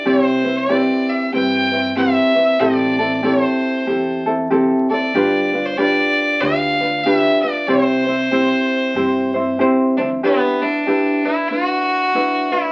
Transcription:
0.05 0.89 C2 medium
0.05 0.45 C4 medium
0.05 0.44 E4 medium
0.05 0.45 G4 medium
0.05 0.24 C#5 medium
0.24 0.58 C5 medium
0.44 0.69 C4 soft
0.44 0.69 E4 soft
0.44 0.69 B4 medium
0.57 0.74 C#5 loud
0.69 1.33 C4 medium
0.69 1.33 E4 medium
0.69 1.32 G4 medium
0.69 1.34 B4 medium
0.74 1.11 D5 loud
1.10 1.33 E5 medium
1.33 2.16 G2 medium
1.33 1.72 C4 medium
1.33 1.71 E4 medium
1.33 1.72 G4 medium
1.33 1.70 B4 medium
1.33 1.93 G5 loud
1.71 1.95 C4 soft
1.71 1.96 E4 medium
1.71 1.96 B4 soft
1.96 2.36 C4 medium
1.96 2.35 E4 medium
1.96 2.35 G4 medium
1.96 2.34 B4 medium
1.96 2.61 E5 medium
2.35 2.59 C4 soft
2.35 2.59 E4 medium
2.35 2.60 B4 soft
2.60 3.43 A1 medium
2.60 2.99 C4 medium
2.60 2.99 E4 medium
2.60 2.99 G4 medium
2.60 2.97 A4 medium
2.60 3.28 D5 loud
2.98 3.22 C4 soft
2.98 3.23 E4 soft
2.98 3.23 A4 medium
3.23 3.87 C4 medium
3.23 3.87 E4 medium
3.23 3.87 G4 medium
3.23 3.88 A4 medium
3.23 3.43 C#5 medium
3.43 4.27 C5 medium
3.87 4.70 E2 loud
3.87 4.26 C4 medium
3.87 4.26 E4 medium
3.87 4.26 G4 medium
3.87 4.25 A4 medium
4.26 4.50 C4 medium
4.26 4.50 E4 medium
4.26 4.51 A4 medium
4.50 4.90 C4 medium
4.50 4.89 E4 medium
4.50 4.89 G4 medium
4.50 4.89 A4 medium
4.90 5.15 C4 soft
4.90 5.15 E4 soft
4.90 5.14 A4 medium
4.90 5.67 D5 medium
5.14 5.97 G1 medium
5.14 5.54 D4 medium
5.14 5.53 F4 medium
5.14 5.53 G4 medium
5.14 5.52 B4 medium
5.53 5.77 D4 soft
5.53 5.78 F4 medium
5.53 5.78 B4 medium
5.66 5.79 C5 medium
5.77 6.41 D4 medium
5.77 6.42 F4 medium
5.77 6.41 G4 medium
5.77 6.42 B4 medium
5.77 6.42 D5 loud
6.41 7.23 D2 medium
6.41 6.81 D4 medium
6.41 6.80 F4 medium
6.41 6.80 G4 medium
6.41 6.79 B4 medium
6.41 7.05 F5 loud
6.81 7.05 D4 soft
6.81 7.05 F4 medium
6.81 7.05 B4 medium
7.03 7.44 D4 medium
7.03 7.43 F4 medium
7.03 7.44 G4 medium
7.03 7.42 B4 medium
7.03 7.41 E5 loud
7.42 7.68 D4 soft
7.42 7.69 F4 medium
7.42 7.68 B4 medium
7.42 7.69 D5 medium
7.67 8.51 C2 medium
7.67 8.07 C4 medium
7.67 8.06 E4 medium
7.67 8.07 G4 medium
7.67 9.58 C5 loud
7.67 8.05 C5 medium
8.06 8.31 C4 soft
8.06 8.31 E4 medium
8.06 8.31 C5 medium
8.31 8.95 C4 medium
8.31 8.97 E4 medium
8.31 8.96 G4 medium
8.31 8.96 C5 loud
8.94 9.61 G2 medium
8.94 9.35 C4 medium
8.94 9.34 E4 medium
8.94 9.35 G4 medium
8.94 9.33 C5 medium
9.34 9.59 C4 soft
9.34 9.59 E4 medium
9.34 9.59 C5 medium
9.59 9.98 C4 medium
9.59 9.98 E4 medium
9.59 9.98 G4 medium
9.59 9.97 C5 loud
9.97 10.09 D2 medium
9.97 10.23 C4 soft
9.97 10.08 D4 medium
9.97 10.23 E4 soft
9.97 10.23 C5 medium
10.10 10.21 E2 medium
10.23 10.63 B3 loud
10.23 10.62 D4 medium
10.23 10.61 E4 medium
10.23 10.62 G4 medium
10.23 10.60 B4 medium
10.61 11.27 D4 loud
10.61 10.86 D4 soft
10.61 10.86 E4 medium
10.61 10.86 B4 soft
10.87 11.25 D4 medium
10.87 11.25 E4 medium
10.87 11.25 G4 medium
10.87 11.24 B4 medium
11.25 11.49 D4 soft
11.25 11.50 E4 medium
11.25 11.50 E4 soft
11.25 11.50 B4 medium
11.48 12.13 D4 medium
11.48 12.14 E4 medium
11.48 11.65 F4 loud
11.48 12.14 B4 medium
11.65 12.54 F#4 loud
12.14 12.53 D4 medium
12.14 12.52 E4 medium
12.14 12.50 B4 medium
12.52 12.71 D4 soft
12.52 12.71 E4 medium
12.52 12.71 E4 soft
12.52 12.71 B4 soft

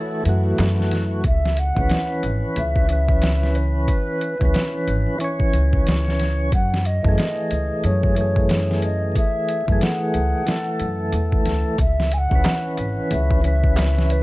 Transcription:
0.00 0.22 E3 medium
0.00 0.23 A3 medium
0.00 1.20 E4 medium
0.00 1.20 F#4 medium
0.00 0.24 A4 medium
0.00 0.22 C#5 medium
0.23 0.55 F#2 medium
0.23 1.22 E3 medium
0.23 1.23 A3 medium
0.23 closed hi-hat medium
0.29 1.24 F#4 medium
0.58 1.22 F#2 medium
0.58 snare loud
0.58 closed hi-hat medium
0.58 darbuka tek medium
0.80 snare soft
0.91 snare soft
0.91 closed hi-hat medium
1.24 1.73 C#2 medium
1.24 1.60 E5 loud
1.24 kick loud
1.24 closed hi-hat medium
1.45 snare medium
1.57 2.24 F#5 loud
1.57 closed hi-hat medium
1.75 1.88 C#2 loud
1.75 2.85 E3 medium
1.75 2.86 C#4 medium
1.75 kick medium
1.81 2.88 B4 medium
1.90 snare loud
1.90 closed hi-hat medium
2.23 2.41 G#1 medium
2.23 closed hi-hat medium
2.56 3.85 C#2 loud
2.56 3.58 E5 loud
2.56 closed hi-hat medium
2.76 kick medium
2.87 4.35 E3 medium
2.87 4.36 C#4 medium
2.87 closed hi-hat medium
2.93 4.38 B4 medium
3.09 kick medium
3.22 snare loud
3.22 closed hi-hat medium
3.43 snare soft
3.55 4.88 B4 loud
3.55 closed hi-hat medium
3.88 kick loud
3.88 closed hi-hat medium
4.21 closed hi-hat medium
4.39 4.53 C#2 loud
4.39 5.16 E3 medium
4.39 5.17 C#4 medium
4.39 kick medium
4.45 5.19 B4 medium
4.54 snare loud
4.54 closed hi-hat medium
4.87 5.05 G#1 medium
4.87 closed hi-hat medium
5.19 6.50 E3 medium
5.19 6.51 C#4 medium
5.19 closed hi-hat medium
5.24 6.52 C#5 medium
5.40 kick medium
5.53 5.83 C#2 medium
5.53 closed hi-hat medium
5.73 kick medium
5.86 6.49 C#2 medium
5.86 snare loud
5.86 closed hi-hat medium
6.08 snare soft
6.19 snare soft
6.19 closed hi-hat medium
6.52 7.01 F#2 medium
6.52 6.88 F#5 loud
6.52 kick loud
6.52 closed hi-hat medium
6.74 snare medium
6.85 7.87 D#5 loud
6.85 closed hi-hat medium
7.03 7.16 F#2 loud
7.03 8.13 E3 medium
7.03 8.14 A3 medium
7.03 kick medium
7.09 8.16 G#4 medium
7.18 snare loud
7.18 closed hi-hat medium
7.51 7.68 C#2 medium
7.51 closed hi-hat medium
7.84 9.13 F#2 loud
7.84 8.84 C#5 loud
7.84 closed hi-hat medium
8.03 kick medium
8.15 9.63 E3 medium
8.15 9.64 A3 medium
8.15 closed hi-hat medium
8.21 9.66 G#4 medium
8.36 kick medium
8.49 snare loud
8.49 closed hi-hat medium
8.71 snare soft
8.82 9.14 D#5 medium
8.82 closed hi-hat medium
9.15 9.85 E5 loud
9.15 kick loud
9.15 closed hi-hat medium
9.48 closed hi-hat medium
9.66 9.80 F#2 medium
9.66 10.43 E3 medium
9.66 10.45 A3 medium
9.66 kick medium
9.72 10.46 G#4 loud
9.81 11.14 F#5 loud
9.81 snare loud
9.81 closed hi-hat medium
10.14 10.32 C#2 medium
10.14 closed hi-hat medium
10.45 11.77 E3 medium
10.45 11.78 A3 medium
10.45 snare loud
10.45 closed hi-hat medium
10.51 11.79 A4 medium
10.80 11.10 F#2 medium
10.80 closed hi-hat medium
11.13 11.46 E2 medium
11.13 closed hi-hat medium
11.33 kick medium
11.46 11.64 C#2 medium
11.46 snare soft
11.46 closed hi-hat medium
11.79 12.28 C#2 medium
11.79 12.15 E5 loud
11.79 kick loud
11.79 closed hi-hat medium
12.00 snare medium
12.12 12.19 G#5 loud
12.12 closed hi-hat medium
12.18 12.79 F#5 loud
12.30 12.43 C#2 medium
12.30 13.40 E3 medium
12.30 13.41 C#4 medium
12.30 kick medium
12.36 13.43 B4 medium
12.44 snare loud
12.44 closed hi-hat medium
12.44 darbuka tek medium
12.78 12.96 G#1 medium
12.78 closed hi-hat medium
13.11 14.22 C#2 loud
13.11 14.13 E5 loud
13.11 closed hi-hat medium
13.30 kick medium
13.42 14.22 E3 medium
13.42 14.22 C#4 medium
13.42 closed hi-hat medium
13.47 14.22 B4 medium
13.64 kick medium
13.76 snare loud
13.76 closed hi-hat medium
13.76 darbuka tek medium
13.98 snare soft
14.10 14.22 B4 loud
14.10 closed hi-hat medium

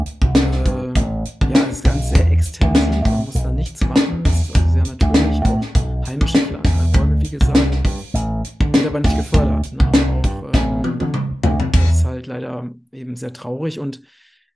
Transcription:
0.06 closed hi-hat medium
0.22 0.61 C2 medium
0.22 kick medium
0.35 snare loud
0.35 closed hi-hat medium
0.52 snare soft
0.65 0.80 G2 medium
0.65 kick medium
0.65 closed hi-hat medium
0.95 1.23 A1 medium
0.95 kick medium
0.95 closed hi-hat medium
1.25 closed hi-hat medium
1.41 1.54 D3 loud
1.41 kick medium
1.55 snare loud
1.55 closed hi-hat medium
1.72 muted slap bass stroke soft
1.85 2.15 B1 medium
1.85 kick medium
1.85 open hi-hat medium
2.15 2.43 E2 medium
2.15 kick loud
2.15 closed hi-hat medium
2.45 muted slap bass stroke soft
2.45 closed hi-hat medium
2.61 3.01 D2 medium
2.61 kick medium
2.75 snare loud
2.75 closed hi-hat medium
2.91 snare soft
3.05 3.20 A2 medium
3.05 kick medium
3.05 open hi-hat medium
3.35 3.62 B1 medium
3.35 closed hi-hat medium
3.65 muted slap bass stroke soft
3.65 closed hi-hat medium
3.81 3.94 E3 medium
3.81 kick medium
3.96 snare loud
3.96 closed hi-hat medium
4.12 muted slap bass stroke soft
4.25 4.40 E2 medium
4.25 kick medium
4.25 snare soft
4.25 open hi-hat medium
4.55 4.82 E2 medium
4.55 kick loud
4.55 closed hi-hat medium
4.85 muted slap bass stroke soft
4.85 closed hi-hat medium
5.01 5.41 D2 medium
5.01 kick medium
5.14 snare loud
5.14 closed hi-hat medium
5.45 5.60 A2 medium
5.45 kick medium
5.45 closed hi-hat medium
5.61 snare soft
5.75 6.02 B1 loud
5.75 kick medium
5.75 closed hi-hat medium
6.05 closed hi-hat medium
6.21 6.34 E3 loud
6.21 kick medium
6.35 snare loud
6.35 closed hi-hat medium
6.51 muted slap bass stroke soft
6.64 6.94 E2 loud
6.64 kick medium
6.64 snare soft
6.64 open hi-hat medium
6.93 7.21 D2 medium
6.93 kick loud
6.93 closed hi-hat medium
7.24 muted slap bass stroke soft
7.24 closed hi-hat medium
7.41 7.80 C2 medium
7.41 kick medium
7.55 snare loud
7.55 closed hi-hat medium
7.71 snare soft
7.85 7.99 G2 medium
7.85 kick medium
7.85 open hi-hat medium
8.14 8.41 A1 loud
8.14 closed hi-hat medium
8.45 closed hi-hat medium
8.60 8.73 D3 loud
8.60 kick medium
8.74 snare loud
8.74 closed hi-hat medium
8.90 muted slap bass stroke soft
9.04 9.19 D2 loud
9.04 kick medium
9.04 snare soft
9.04 open hi-hat medium
9.34 9.61 D2 medium
9.34 kick loud
9.34 closed hi-hat medium
9.63 closed hi-hat medium
9.80 10.19 C2 medium
9.80 kick medium
9.94 snare loud
9.94 closed hi-hat medium
10.24 10.39 G2 medium
10.24 kick medium
10.24 closed hi-hat medium
10.53 10.80 A1 loud
10.53 kick medium
10.53 snare medium
10.84 high tom medium
11.00 11.13 D3 loud
11.00 high tom medium
11.14 mid tom medium
11.31 muted slap bass stroke soft
11.43 11.58 D2 medium
11.43 floor tom loud
11.60 floor tom medium
11.74 12.01 E2 medium
11.74 kick loud
11.74 crash medium

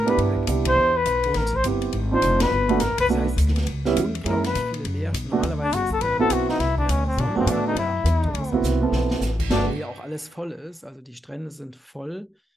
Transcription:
0.00 0.17 A2 medium
0.00 0.11 A#4 medium
0.05 0.44 B3 medium
0.05 0.44 D4 medium
0.05 0.45 E4 medium
0.05 0.45 G4 medium
0.05 ride soft
0.10 0.19 B4 medium
0.18 0.46 G2 medium
0.18 ride medium
0.37 kick soft
0.47 0.75 C2 medium
0.47 0.90 B3 soft
0.47 0.90 D4 soft
0.47 0.91 E4 soft
0.47 0.91 G4 medium
0.47 hi-hat pedal medium
0.47 ride medium
0.65 0.98 C5 loud
0.65 kick medium
0.65 ride medium
0.76 1.04 E2 medium
0.96 1.38 B4 medium
1.06 1.34 B1 medium
1.06 hi-hat pedal soft
1.06 ride medium
1.23 ride soft
1.34 1.63 A1 medium
1.34 1.57 A#4 medium
1.34 snare soft
1.34 ride medium
1.53 1.65 C5 medium
1.53 kick soft
1.64 1.92 G1 medium
1.64 1.93 B3 soft
1.64 1.93 C4 soft
1.64 1.94 E4 soft
1.64 1.94 G4 medium
1.64 hi-hat pedal medium
1.64 ride medium
1.82 ride soft
1.93 2.21 G#1 medium
1.93 ride soft
2.11 2.49 C4 medium
2.11 2.49 D4 medium
2.11 2.50 D#4 medium
2.11 2.50 F4 medium
2.11 2.39 C5 medium
2.22 2.50 F1 medium
2.22 hi-hat pedal medium
2.22 ride medium
2.40 2.83 B4 medium
2.40 snare medium
2.40 ride medium
2.51 2.79 G1 medium
2.69 2.79 A3 medium
2.69 2.79 B3 medium
2.69 2.79 D4 medium
2.69 2.80 F#4 medium
2.69 ride soft
2.80 2.91 A1 medium
2.80 2.99 A#4 medium
2.80 snare soft
2.80 hi-hat pedal medium
2.80 ride medium
2.89 2.98 G1 soft
2.98 3.07 F#1 medium
2.98 3.06 B4 loud
2.98 kick soft
2.98 ride medium
3.08 3.36 B1 medium
3.08 3.25 A3 medium
3.08 3.25 B3 medium
3.08 3.26 D4 medium
3.08 3.26 F#4 medium
3.37 3.66 D2 medium
3.37 hi-hat pedal soft
3.37 ride medium
3.48 snare soft
3.56 snare soft
3.56 ride soft
3.67 3.95 C#2 medium
3.67 ride medium
3.85 3.95 G3 medium
3.85 3.96 B3 medium
3.85 3.96 C#4 medium
3.85 3.96 E4 medium
3.85 snare medium
3.96 4.25 E2 medium
3.96 hi-hat pedal medium
3.96 ride medium
4.15 ride soft
4.24 4.54 F#2 medium
4.24 4.41 G#3 soft
4.24 4.42 A#3 soft
4.24 4.42 C#4 soft
4.24 4.42 E4 medium
4.24 4.44 A#4 medium
4.24 ride medium
4.44 4.72 B4 medium
4.44 snare soft
4.44 ride soft
4.55 4.83 A#2 medium
4.55 hi-hat pedal soft
4.55 ride medium
4.74 ride soft
4.84 5.12 F#2 medium
4.84 ride medium
5.13 5.41 B1 medium
5.13 hi-hat pedal soft
5.13 ride medium
5.32 5.41 A3 medium
5.32 5.41 B3 medium
5.32 5.42 D4 medium
5.32 5.42 F#4 medium
5.42 5.71 D2 medium
5.42 ride medium
5.62 5.75 D4 medium
5.71 6.00 G1 medium
5.71 5.91 F#4 medium
5.71 hi-hat pedal soft
5.71 ride medium
5.91 6.03 A4 medium
5.91 kick soft
6.01 6.29 A1 medium
6.01 6.19 B4 medium
6.01 ride medium
6.19 6.57 B3 medium
6.19 6.57 C4 medium
6.19 6.57 E4 medium
6.19 6.58 F#4 medium
6.19 6.34 A4 medium
6.30 6.58 B1 medium
6.30 6.49 F#4 medium
6.30 hi-hat pedal medium
6.30 ride medium
6.49 6.62 D#4 medium
6.49 snare soft
6.59 6.87 C2 medium
6.59 6.77 E4 medium
6.59 snare soft
6.59 ride medium
6.78 6.92 D4 medium
6.78 kick medium
6.89 7.17 D2 medium
6.89 7.06 C#4 medium
6.89 hi-hat pedal soft
6.89 ride medium
7.07 7.21 C4 medium
7.17 7.27 B2 medium
7.17 7.37 D4 medium
7.17 ride medium
7.27 7.36 A2 medium
7.36 7.46 F#2 medium
7.36 7.74 A3 medium
7.36 7.74 B3 medium
7.36 7.50 C4 medium
7.36 7.74 D4 medium
7.36 7.74 F#4 medium
7.46 7.75 A2 medium
7.46 7.66 D4 medium
7.46 hi-hat pedal medium
7.46 ride medium
7.67 7.76 D#4 medium
7.75 8.04 F#2 medium
7.75 8.60 E4 medium
7.75 ride medium
8.04 8.33 E2 medium
8.04 hi-hat pedal medium
8.04 ride soft
8.24 kick soft
8.34 8.62 D2 medium
8.34 ride medium
8.52 8.79 B3 medium
8.52 8.80 C4 medium
8.52 8.80 E4 medium
8.52 8.80 F#4 medium
8.52 kick soft
8.63 8.91 C2 medium
8.63 snare soft
8.63 hi-hat pedal medium
8.81 9.19 B3 medium
8.81 9.19 C4 medium
8.81 9.20 E4 medium
8.81 9.20 A4 medium
8.92 9.20 B1 medium
8.92 snare medium
9.11 snare medium
9.21 9.49 A1 medium
9.21 snare soft
9.21 hi-hat pedal medium
9.40 kick medium
9.40 crash medium
9.50 9.67 G1 medium
9.50 9.67 A3 medium
9.50 9.67 B3 medium
9.50 9.67 D4 soft
9.50 9.68 D4 medium
9.50 9.67 F#4 medium
9.50 snare medium
9.50 china medium

